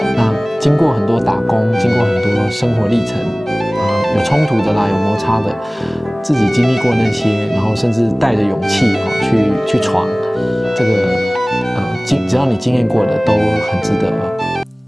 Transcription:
Already playing: hammered dulcimer G3, clarinet A4
0.02 tuba C2, violin G5
0.17 violin E5
0.31 hammered dulcimer G3 C4 E4, violin D#5
0.46 violin E5
0.61 tuba C2, violin D#5
0.88 hammered dulcimer G3 C4 E4
1.17 tuba B1, clarinet B4
1.46 hammered dulcimer F#3 B3 D#4
1.74 tuba F#2, violin G5
1.88 violin F#5
2.01 hammered dulcimer F#3 B3, violin E5
2.05 hammered dulcimer D#4
2.17 violin F#5
2.32 tuba B1, violin G5
2.48 violin F#5
2.61 tuba D#2, hammered dulcimer F#3 B3 D#4, violin E5
2.76 violin D#5
2.89 tuba B1, violin E5
3.19 tuba A1, hammered dulcimer F#3 B3 D#4
3.39 clarinet D#5
3.46 tuba A1, clarinet C5, violin G5
3.60 violin A5
3.74 hammered dulcimer A3 C4 E4, violin B5
3.89 violin C6
4.04 tuba E2, violin A5
4.17 violin G5
4.31 hammered dulcimer A3 C4 E4, violin F#5
4.45 violin G5
4.54 clarinet B4
4.59 tuba A1, clarinet A4, violin A5
4.67 violin G5
4.75 violin A5
4.91 hammered dulcimer A3 C4 E4
5.18 tuba E2, clarinet G4
5.45 hammered dulcimer A3 C4 E4, clarinet A4
5.75 tuba E1, clarinet G4
6.04 hammered dulcimer G3 B3 E4
6.34 tuba B1, violin G5
6.48 violin F#5
6.63 hammered dulcimer G3 B3 E4, violin E5
6.77 violin F#5
6.91 tuba E1, violin G5
7.05 violin F#5
7.20 hammered dulcimer G3 B3 D#4, violin E5
7.48 tuba B1, violin E5
7.77 hammered dulcimer G3 B3 E4
8.05 tuba C2, clarinet A4
8.34 hammered dulcimer G3 C4 E4
8.63 tuba G2, violin G5
8.78 violin F#5
8.93 hammered dulcimer G3 C4 E4, violin E5
9.08 violin F#5
9.19 tuba C2, violin G5 A5
9.36 violin E5
9.49 hammered dulcimer G3 C4 E4, violin D#5
9.66 violin E5
9.77 tuba G2, violin D#5
10.07 hammered dulcimer G3 C4 E4
10.35 tuba B1, clarinet B4
10.63 hammered dulcimer F#3 B3 D#4, violin E5
10.78 violin F#5
10.93 tuba F#2
11.08 violin F#5
11.21 hammered dulcimer F#3 B3 D#4
11.36 violin B5
11.49 tuba B1, violin A5
11.65 violin G5
11.80 hammered dulcimer F#3 B3 F#4
11.95 violin F#5
12.09 tuba F#2, violin E5
12.38 hammered dulcimer F#3 B3 D#4
12.65 tuba A1, clarinet C5
12.96 hammered dulcimer A3 C4 E4
13.25 tuba E2, violin A5
13.39 violin G5
13.53 hammered dulcimer A3 C4 F#4, violin F#5
13.68 violin G5
13.82 tuba A1, clarinet A4
14.11 hammered dulcimer A3 C4 E4
14.40 tuba F1, clarinet G4, violin A5
14.55 violin G5

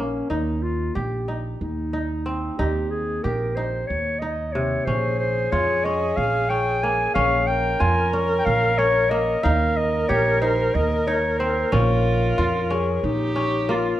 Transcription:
Already playing: upright bass A#1, kora A#3 C#4 F4, clarinet C#4
0.29 upright bass D#2, clarinet D#4, kora D#4
0.63 clarinet F4
0.95 upright bass A#1, kora G4, clarinet G4
1.28 kora D#4
1.61 upright bass D#2, clarinet D#4
1.93 kora D#4
2.26 kora C4
2.58 upright bass D#2, kora D#4, clarinet G4
2.90 clarinet G#4
3.23 upright bass A#1, kora G4, clarinet A#4
3.55 kora D#4, clarinet C5
3.87 upright bass D#2, clarinet C#5
4.19 kora D#4, clarinet D#5
4.53 kora C3, clarinet C#5
4.84 upright bass A#1, kora C#4, viola G#4, clarinet C5
5.19 clarinet C5
5.52 upright bass F2, kora F4, clarinet C#5
5.84 kora C#4, clarinet D#5
6.16 upright bass A#1, clarinet F5
6.49 kora C#4, clarinet G5
6.83 kora A#3, clarinet G#5
7.14 upright bass A#1, kora C#4, clarinet F5
7.47 viola A#4, clarinet G5
7.80 upright bass F2, kora F4, clarinet G#5
8.13 kora C#4
8.38 clarinet G5
8.46 upright bass A#1, clarinet F5
8.78 kora C#4, clarinet C#5
9.10 kora A#3, clarinet D#5
9.43 upright bass D#2, kora D#4, viola A#4, clarinet F5
9.76 clarinet D#5
10.09 upright bass A#1, kora G4, clarinet C#5
10.41 kora D#4, clarinet C5
10.75 upright bass D#2, clarinet D#5
11.07 kora D#4, clarinet C#5
11.39 kora C4, clarinet C5
11.72 upright bass A#1, kora C#4, viola F4, clarinet A#4
12.38 upright bass F2, kora F4
12.70 kora C#4, viola G#4
13.04 upright bass A#1, clarinet D#4, viola G4
13.36 kora C#4
13.69 kora A#3, viola F4, clarinet F4

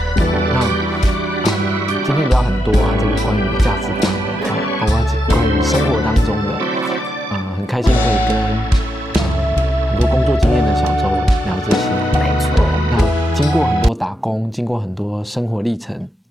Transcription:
Already playing: fingered electric bass D#1, grand piano G3 D4 F#4 B4, tonewheel organ B4, string section D5 F#5 B5
0.16 fingered electric bass E2, grand piano E3 G3 D4 E4, tonewheel organ G3 D4 F#4 A4, string section E5, kick, closed hi-hat, tambourine
0.21 grand piano B4
0.61 tonewheel organ G4, closed hi-hat, tambourine
0.81 tonewheel organ E4
0.95 tonewheel organ E4
1.02 tonewheel organ D4, kick, snare, closed hi-hat
1.44 tonewheel organ E4, snare, closed hi-hat, tambourine
1.87 tonewheel organ G3 D4 F#4 G4, closed hi-hat
2.11 tonewheel organ E4
2.30 fingered electric bass G#1, tonewheel organ B3, kick, closed hi-hat, tambourine
2.72 fingered electric bass A1, grand piano A2 G3 C#4, tonewheel organ G3 B3 C#4, string section C#5 A5, kick, closed hi-hat, tambourine
2.77 grand piano E4 A4
3.16 tonewheel organ E4, closed hi-hat, tambourine
3.38 tonewheel organ G4
3.60 kick, snare, closed hi-hat
4.02 snare, closed hi-hat, tambourine
4.38 tonewheel organ G#4
4.43 tonewheel organ G3 B3 C#4 A4, closed hi-hat
4.68 tonewheel organ C#5
4.81 tonewheel organ G#4
4.87 fingered electric bass C#2, tonewheel organ A4, closed hi-hat, tambourine
5.28 fingered electric bass D2, grand piano D3 A3 D4 F#4, tonewheel organ F#3 C4 E4 C5, string section C5 D5 F#5, kick, closed hi-hat, tambourine
5.33 grand piano C5
5.72 tonewheel organ D5, closed hi-hat, tambourine
5.94 tonewheel organ B4
6.16 tonewheel organ A4, kick, closed hi-hat
6.59 tonewheel organ F#3 C4 E4 D5
7.84 fingered electric bass A1, grand piano A2 E4 A4, tonewheel organ C#4 E4 A4, kick, crash
7.89 grand piano B4, soft synth lead F#5
7.96 grand piano C#5
8.30 ride
8.72 kick, snare, ride
9.14 fingered electric bass C#2, soft synth lead E5, snare, ride
9.56 fingered electric bass C2, ride
10.00 fingered electric bass C#2, soft synth lead E5, ride
10.42 fingered electric bass D2, grand piano D3 F#4 A4 C#5, tonewheel organ D4 F#4 G#4, kick, ride
10.47 tonewheel organ A4, soft synth lead F#5
10.52 grand piano D5
10.86 ride
11.28 kick, snare, ride
11.70 fingered electric bass B1, grand piano B2 D4 F#4 A4 B4 F#5, tonewheel organ A3 B3 D#4 F#4 B4, snare, ride
11.77 grand piano D#4
12.13 fingered electric bass D2, grand piano F#5, ride
12.57 fingered electric bass D#2, grand piano B5, kick, ride
12.97 fingered electric bass E2, grand piano E3 G#4 B4, tonewheel organ B3 E4 G#4, kick, ride, tambourine
13.02 grand piano E5
13.42 soft synth lead F#5, ride, tambourine
13.84 kick, snare, ride

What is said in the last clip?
对，那嗯，今天聊很多啊，这个关于价值观哦，包包括关于生活当中的，呃，很开心可以跟呃很多工作经验的小周聊这些。没错，那经过很多打工，经过很多生活历程，